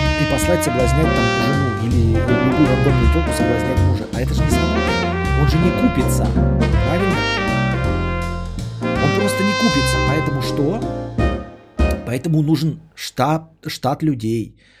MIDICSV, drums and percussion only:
0, 0, Header, 1, 2, 480
1, 0, Start_track
1, 0, Tempo, 371058
1, 67, Time_signature, 3, 2, 24, 8
1, 17700, End_track
2, 0, Start_track
2, 0, Title_t, "Drums"
2, 70, Note_on_c, 9, 51, 62
2, 71, Note_on_c, 9, 36, 19
2, 199, Note_off_c, 9, 51, 0
2, 201, Note_off_c, 9, 36, 0
2, 379, Note_on_c, 9, 36, 45
2, 508, Note_off_c, 9, 36, 0
2, 547, Note_on_c, 9, 44, 61
2, 547, Note_on_c, 9, 51, 66
2, 548, Note_on_c, 9, 36, 28
2, 676, Note_off_c, 9, 44, 0
2, 676, Note_off_c, 9, 51, 0
2, 678, Note_off_c, 9, 36, 0
2, 1025, Note_on_c, 9, 44, 58
2, 1025, Note_on_c, 9, 51, 76
2, 1028, Note_on_c, 9, 36, 25
2, 1154, Note_off_c, 9, 44, 0
2, 1154, Note_off_c, 9, 51, 0
2, 1157, Note_off_c, 9, 36, 0
2, 1329, Note_on_c, 9, 51, 47
2, 1458, Note_off_c, 9, 51, 0
2, 1497, Note_on_c, 9, 51, 67
2, 1504, Note_on_c, 9, 36, 22
2, 1626, Note_off_c, 9, 51, 0
2, 1633, Note_off_c, 9, 36, 0
2, 1811, Note_on_c, 9, 38, 39
2, 1940, Note_off_c, 9, 38, 0
2, 1978, Note_on_c, 9, 44, 51
2, 1978, Note_on_c, 9, 51, 69
2, 1985, Note_on_c, 9, 36, 17
2, 2108, Note_off_c, 9, 44, 0
2, 2108, Note_off_c, 9, 51, 0
2, 2115, Note_off_c, 9, 36, 0
2, 2145, Note_on_c, 9, 38, 29
2, 2274, Note_off_c, 9, 38, 0
2, 2288, Note_on_c, 9, 51, 43
2, 2304, Note_on_c, 9, 38, 43
2, 2417, Note_off_c, 9, 51, 0
2, 2434, Note_off_c, 9, 38, 0
2, 2466, Note_on_c, 9, 36, 23
2, 2467, Note_on_c, 9, 44, 59
2, 2467, Note_on_c, 9, 51, 70
2, 2596, Note_off_c, 9, 36, 0
2, 2597, Note_off_c, 9, 44, 0
2, 2597, Note_off_c, 9, 51, 0
2, 2777, Note_on_c, 9, 51, 45
2, 2907, Note_off_c, 9, 51, 0
2, 2948, Note_on_c, 9, 36, 23
2, 2949, Note_on_c, 9, 51, 56
2, 3077, Note_off_c, 9, 36, 0
2, 3078, Note_off_c, 9, 51, 0
2, 3256, Note_on_c, 9, 51, 50
2, 3385, Note_off_c, 9, 51, 0
2, 3430, Note_on_c, 9, 36, 18
2, 3430, Note_on_c, 9, 44, 49
2, 3430, Note_on_c, 9, 51, 70
2, 3559, Note_off_c, 9, 36, 0
2, 3559, Note_off_c, 9, 44, 0
2, 3559, Note_off_c, 9, 51, 0
2, 3739, Note_on_c, 9, 36, 72
2, 3739, Note_on_c, 9, 49, 75
2, 3868, Note_off_c, 9, 49, 0
2, 3869, Note_off_c, 9, 36, 0
2, 3919, Note_on_c, 9, 44, 52
2, 4048, Note_off_c, 9, 44, 0
2, 4225, Note_on_c, 9, 38, 55
2, 4225, Note_on_c, 9, 51, 46
2, 4355, Note_off_c, 9, 38, 0
2, 4355, Note_off_c, 9, 51, 0
2, 4391, Note_on_c, 9, 51, 69
2, 4392, Note_on_c, 9, 36, 19
2, 4521, Note_off_c, 9, 51, 0
2, 4522, Note_off_c, 9, 36, 0
2, 4694, Note_on_c, 9, 38, 43
2, 4823, Note_off_c, 9, 38, 0
2, 4869, Note_on_c, 9, 36, 26
2, 4872, Note_on_c, 9, 44, 56
2, 4872, Note_on_c, 9, 51, 70
2, 4999, Note_off_c, 9, 36, 0
2, 5001, Note_off_c, 9, 44, 0
2, 5001, Note_off_c, 9, 51, 0
2, 5169, Note_on_c, 9, 38, 35
2, 5298, Note_off_c, 9, 38, 0
2, 5340, Note_on_c, 9, 44, 68
2, 5340, Note_on_c, 9, 51, 71
2, 5346, Note_on_c, 9, 36, 24
2, 5470, Note_off_c, 9, 44, 0
2, 5470, Note_off_c, 9, 51, 0
2, 5475, Note_off_c, 9, 36, 0
2, 5644, Note_on_c, 9, 38, 48
2, 5644, Note_on_c, 9, 51, 48
2, 5774, Note_off_c, 9, 38, 0
2, 5774, Note_off_c, 9, 51, 0
2, 5823, Note_on_c, 9, 51, 63
2, 5824, Note_on_c, 9, 36, 23
2, 5952, Note_off_c, 9, 51, 0
2, 5954, Note_off_c, 9, 36, 0
2, 6298, Note_on_c, 9, 44, 54
2, 6298, Note_on_c, 9, 51, 69
2, 6303, Note_on_c, 9, 36, 22
2, 6427, Note_off_c, 9, 44, 0
2, 6427, Note_off_c, 9, 51, 0
2, 6432, Note_off_c, 9, 36, 0
2, 6785, Note_on_c, 9, 36, 23
2, 6788, Note_on_c, 9, 44, 56
2, 6788, Note_on_c, 9, 51, 79
2, 6914, Note_off_c, 9, 36, 0
2, 6918, Note_off_c, 9, 44, 0
2, 6918, Note_off_c, 9, 51, 0
2, 7090, Note_on_c, 9, 49, 71
2, 7092, Note_on_c, 9, 36, 86
2, 7219, Note_off_c, 9, 49, 0
2, 7221, Note_off_c, 9, 36, 0
2, 7752, Note_on_c, 9, 38, 49
2, 7752, Note_on_c, 9, 44, 67
2, 7882, Note_off_c, 9, 38, 0
2, 7882, Note_off_c, 9, 44, 0
2, 8063, Note_on_c, 9, 38, 64
2, 8192, Note_off_c, 9, 38, 0
2, 8221, Note_on_c, 9, 48, 72
2, 8350, Note_off_c, 9, 48, 0
2, 8537, Note_on_c, 9, 38, 86
2, 8667, Note_off_c, 9, 38, 0
2, 8696, Note_on_c, 9, 49, 76
2, 8704, Note_on_c, 9, 36, 74
2, 8826, Note_off_c, 9, 49, 0
2, 8834, Note_off_c, 9, 36, 0
2, 8862, Note_on_c, 9, 38, 29
2, 8992, Note_off_c, 9, 38, 0
2, 9033, Note_on_c, 9, 38, 43
2, 9163, Note_off_c, 9, 38, 0
2, 9188, Note_on_c, 9, 44, 62
2, 9188, Note_on_c, 9, 51, 66
2, 9317, Note_off_c, 9, 44, 0
2, 9317, Note_off_c, 9, 51, 0
2, 9499, Note_on_c, 9, 51, 39
2, 9629, Note_off_c, 9, 51, 0
2, 9668, Note_on_c, 9, 44, 65
2, 9668, Note_on_c, 9, 51, 68
2, 9797, Note_off_c, 9, 44, 0
2, 9797, Note_off_c, 9, 51, 0
2, 9976, Note_on_c, 9, 51, 45
2, 10105, Note_off_c, 9, 51, 0
2, 10140, Note_on_c, 9, 51, 63
2, 10144, Note_on_c, 9, 36, 34
2, 10269, Note_off_c, 9, 51, 0
2, 10273, Note_off_c, 9, 36, 0
2, 10626, Note_on_c, 9, 44, 50
2, 10626, Note_on_c, 9, 51, 65
2, 10756, Note_off_c, 9, 44, 0
2, 10756, Note_off_c, 9, 51, 0
2, 10934, Note_on_c, 9, 51, 38
2, 11063, Note_off_c, 9, 51, 0
2, 11105, Note_on_c, 9, 44, 51
2, 11105, Note_on_c, 9, 51, 66
2, 11234, Note_off_c, 9, 44, 0
2, 11234, Note_off_c, 9, 51, 0
2, 11413, Note_on_c, 9, 51, 45
2, 11542, Note_off_c, 9, 51, 0
2, 11581, Note_on_c, 9, 51, 61
2, 11585, Note_on_c, 9, 36, 33
2, 11711, Note_off_c, 9, 51, 0
2, 11714, Note_off_c, 9, 36, 0
2, 12068, Note_on_c, 9, 44, 49
2, 12068, Note_on_c, 9, 51, 67
2, 12197, Note_off_c, 9, 44, 0
2, 12197, Note_off_c, 9, 51, 0
2, 12556, Note_on_c, 9, 44, 55
2, 12556, Note_on_c, 9, 51, 70
2, 12686, Note_off_c, 9, 44, 0
2, 12686, Note_off_c, 9, 51, 0
2, 13035, Note_on_c, 9, 36, 34
2, 13038, Note_on_c, 9, 51, 54
2, 13164, Note_off_c, 9, 36, 0
2, 13168, Note_off_c, 9, 51, 0
2, 13512, Note_on_c, 9, 44, 52
2, 13512, Note_on_c, 9, 51, 63
2, 13642, Note_off_c, 9, 44, 0
2, 13642, Note_off_c, 9, 51, 0
2, 13993, Note_on_c, 9, 51, 62
2, 14122, Note_off_c, 9, 51, 0
2, 14461, Note_on_c, 9, 38, 74
2, 14469, Note_on_c, 9, 36, 93
2, 14590, Note_off_c, 9, 38, 0
2, 14598, Note_off_c, 9, 36, 0
2, 15248, Note_on_c, 9, 38, 70
2, 15248, Note_on_c, 9, 49, 71
2, 15257, Note_on_c, 9, 36, 74
2, 15377, Note_off_c, 9, 38, 0
2, 15377, Note_off_c, 9, 49, 0
2, 15386, Note_off_c, 9, 36, 0
2, 17700, End_track
0, 0, End_of_file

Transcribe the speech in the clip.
и послать соблазнять там жену или любую рандомную телку соблазнять мужа. А это же не сработает. Он же не купится. Правильно? Он просто не купится. Поэтому что? Поэтому нужен штат, штат людей,